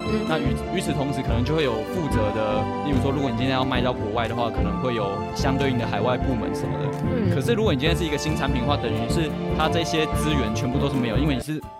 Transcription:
Already playing: analog synth pad F3 A3 D4 A4, french horn section A3 F4, viola section F4, violin section C6 E6
0.04 tuba D2, double bass section D2, cello section D2, viola section A3, synth arpeggio sound D4
0.25 cello section D2, synth arpeggio sound A3, viola section A3
0.45 tuba D2, double bass section D2, cello section D2, synth arpeggio sound D3, viola section A3, violin section D5 F5, taiko
0.67 cello section D2, synth arpeggio sound A3, viola section A3
0.86 tuba D2, double bass section D2, cello section D2, synth arpeggio sound F3, viola section A3
1.07 cello section D2, synth arpeggio sound F3, viola section A3
1.27 tuba G1, double bass section G1, cello section G2, synth arpeggio sound G3, analog synth pad G3 B3 D4 G4, viola section B3 G4, french horn section B3 G4, violin section B4 D5, taiko
1.89 cello section G2, synth arpeggio sound B3, viola section B3
2.09 tuba G1, double bass section G1, cello section G2, synth arpeggio sound G3, viola section B3, violin section D5 G5, taiko
2.30 cello section G2, viola section B3, synth arpeggio sound D4
2.51 tuba G1, double bass section G1, cello section G2, synth arpeggio sound B3, viola section B3
2.72 cello section G2, synth arpeggio sound B3, viola section B3
2.92 tuba G1, double bass section G1, cello section G2, synth arpeggio sound G3, viola section B3, violin section D5 F5, taiko
3.13 cello section G2, viola section B3, synth arpeggio sound D4
3.34 tuba G1, double bass section G1, cello section G2, viola section B3, synth arpeggio sound G4
3.54 cello section G2, viola section B3, synth arpeggio sound D4
3.75 tuba G1, double bass section G1, cello section G2, synth arpeggio sound G3, viola section B3, violin section C5 E5, taiko
3.95 cello section G2, viola section B3, synth arpeggio sound D4
4.03 violin section B4 D5
4.15 tuba G1, double bass section G1, cello section G2, viola section B3, synth arpeggio sound B3
4.31 violin section E5 G5
4.36 cello section G2, synth arpeggio sound B3, viola section B3
4.56 tuba F1, double bass section F1, cello section F2, synth arpeggio sound F3, analog synth pad F3 C4 F4 A4, viola section C4 A4, french horn section C4 F4, violin section F5 A5, taiko
4.99 taiko mid
5.18 cello section F2, synth arpeggio sound A3, viola section C4
5.39 tuba F1, double bass section F1, cello section A2, synth arpeggio sound F3, viola section C4, taiko
5.59 synth arpeggio sound C4, viola section C4, taiko mid
5.80 tuba F1, double bass section F1, synth arpeggio sound A3, viola section C4
6.00 synth arpeggio sound A3, viola section C4, taiko mid
6.21 tuba F1, double bass section F1, cello section D3, synth arpeggio sound F3, viola section C4, taiko
6.42 synth arpeggio sound C4, viola section C4
6.63 double bass section F1, tuba F1, viola section C4, synth arpeggio sound F4
6.83 viola section C4, synth arpeggio sound C4, taiko mid
7.04 tuba F1, double bass section F1, cello section C3, synth arpeggio sound F3, viola section C4, taiko high
7.24 synth arpeggio sound C4, viola section C4, taiko low-mid
7.45 double bass section F1, tuba F1, synth arpeggio sound A3, viola section C4, taiko mid
7.65 synth arpeggio sound A3, viola section C4, taiko low
7.86 tuba D2, double bass section D2, cello section D2, synth arpeggio sound D3, viola section D3 D5, analog synth pad F3 F4 A4 D5, french horn section A3 F4, violin section F4 A4 D5, violin A5, taiko
8.27 tuba D2, double bass section D2, cello section D2, viola section D3, synth arpeggio sound F3
8.48 cello section D2, viola section D3, synth arpeggio sound D3, taiko
8.67 double bass section D2, tuba D2, cello section D2, synth arpeggio sound F3, viola section F3, violin section A#4, violin G5, taiko low-mid
8.89 cello section D2, viola section D3, synth arpeggio sound D4, taiko low-mid
8.96 violin section A4, violin F5
9.09 tuba D2, double bass section D2, cello section D2, synth arpeggio sound D3, viola section D3, taiko
9.23 violin section G4, violin D#5
9.30 cello section D2, synth arpeggio sound F3, viola section F3
9.50 tuba D2, double bass section D2, cello section D2, synth arpeggio sound D3, viola section D3, violin section A4, violin F5, taiko
9.71 cello section D2, viola section F3, synth arpeggio sound A3, taiko low-mid
10.12 cello section D2, synth arpeggio sound D3, viola section D3, taiko
10.32 double bass section D2, tuba D2, cello section D2, viola section F3, synth arpeggio sound A3
10.53 cello section D2, viola section D3, synth arpeggio sound F3, taiko low-mid
10.73 tuba D2, double bass section D2, cello section D2, synth arpeggio sound D3, viola section D3, violin section D#4, violin C5
10.94 cello section D2, viola section F3, synth arpeggio sound D4
11.14 tuba D2, cello section D2, double bass section D2, synth arpeggio sound D3, viola section D3, analog synth pad D3 F3 F4 A4, french horn section A3 F4, violin section F4 A4, violin D5, taiko

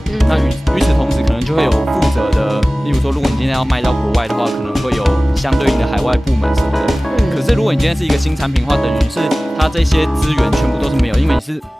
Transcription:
0.06 upright bass C#2, ride
0.20 upright bass C#2, tine electric piano G#3 C#4 D#4 E4 C#5, kick, ride
0.37 snare
0.50 upright bass C#3, hi-hat pedal, ride
0.67 tine electric piano G#3 C#4 D#4 E4 B4, kick, ride
0.80 upright bass B1, tine electric piano G#3 C#4 D#4 E4 C#5, snare, ride
1.11 upright bass C#2, hi-hat pedal, ride
1.27 kick
1.41 upright bass C#2, ride
1.57 tine electric piano G#3 C#4 D#4 E4 F#4
1.72 tine electric piano G#3 C#4 D#4 E4 C#5, kick, hi-hat pedal, ride
1.87 tine electric piano G#3 C#4 D#4 E4 G#4
2.02 upright bass C#2, snare, ride
2.17 tine electric piano G#3 C#4 D#4 E4 B4
2.32 upright bass C#3, kick, hi-hat pedal, ride
2.49 snare
2.63 upright bass C#3, kick, ride
2.92 upright bass C#2, hi-hat pedal, ride
3.11 snare
3.23 upright bass C#2, snare, ride
3.54 upright bass C#2, hi-hat pedal, ride
3.70 kick, ride
3.83 upright bass C#2, tine electric piano G#3 C#4 D#4 E4 G#4, ride
4.15 kick, hi-hat pedal, ride
4.29 tine electric piano G#3 C#4 D#4 E4 G#4, ride
4.45 snare
4.75 upright bass B1, snare, hi-hat pedal
4.92 upright bass C#2, snare
5.05 upright bass C#2, tine electric piano G#3 C#4 D#4 E4 B4, kick, ride
5.36 upright bass C#3, hi-hat pedal, ride
5.51 tine electric piano G#3 C#4 D#4 E4 B4, kick, snare, ride
5.65 upright bass B1, tine electric piano G#3 C#4 D#4 E4 A#4, snare, ride
5.97 upright bass C#2, hi-hat pedal, ride
6.13 kick
6.27 upright bass C#2, ride
6.43 tine electric piano G#3 C#4 D#4 E4 B4
6.57 tine electric piano G#3 C#4 D#4 E4 B4, kick, hi-hat pedal, ride
6.73 tine electric piano G#3 C#4 D#4 E4 B4, snare
6.88 upright bass C#2, snare, ride
7.04 tine electric piano G#3 C#4 D#4 E4 C#5
7.19 upright bass C#3, kick, hi-hat pedal, ride
7.35 snare
7.49 upright bass C#3, kick, ride
7.79 upright bass C#2, snare, hi-hat pedal, ride
8.09 upright bass C#2, snare, ride
8.39 upright bass C#2, hi-hat pedal, ride
8.56 kick, ride
8.70 upright bass C#2, tine electric piano G#3 C#4 D#4 E4 C#5, ride
9.01 kick, hi-hat pedal, ride
9.17 tine electric piano G#3 C#4 D#4 E4 B4, snare, ride
9.31 snare, ride
9.61 kick, hi-hat pedal, ride
9.77 upright bass C#2, ride
9.91 upright bass C#2, tine electric piano G#3 C#4 D#4 E4 G#4, kick, ride
10.22 upright bass C#3, snare, hi-hat pedal, ride
10.37 tine electric piano G#3 C#4 D#4 E4 A#4, kick, snare, ride
10.52 upright bass B1, tine electric piano G#3 C#4 D#4 E4 B4, snare, ride
10.82 upright bass C#2, hi-hat pedal, ride
10.99 kick
11.13 upright bass C#2, ride
11.29 tine electric piano G#3 C#4 D#4 E4 B4

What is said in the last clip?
嗯，那与与此同时，可能就会有负责的，例如说，如果你今天要卖到国外的话，可能会有相对应的海外部门什么的。嗯，可是如果你今天是一个新产品的话，等于是它这些资源全部都是没有，因为你是